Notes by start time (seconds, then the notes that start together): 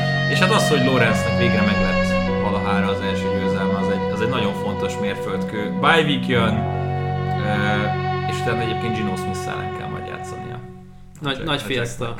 Already playing: F#2 C#3 F#3 A#3 C#4 F#4 D#5
0.16 C#4
0.34 F#3
0.53 A#3
0.73 C#4
0.91 A#3
1.08 F#2 C#5
1.29 B3
1.48 F#4
1.68 G#4
1.87 F#4
2.08 B3
2.27 F#4 B4
2.48 D4
2.67 F#3
2.89 B3
3.08 D4
3.28 B3
3.50 D3
3.71 B3
3.91 F#4
4.13 G#4
4.34 F#4
4.57 B3
4.82 F#4
5.05 D4
5.29 F#3
5.55 B3
5.80 D4
6.07 B3
6.28 F#2 F#4
6.40 C#3
6.48 A#3
6.56 C#4
6.65 F#4
6.74 A#4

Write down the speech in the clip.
És hát az, hogy Lorenznek végre meglett valahára az első győzelme, az egy, az egy nagyon fontos mérföldkő. Week jön, és utána egyébként Gino Smith ellen kell majd játszania. Nagy, Úgyhogy- nagy fiesta.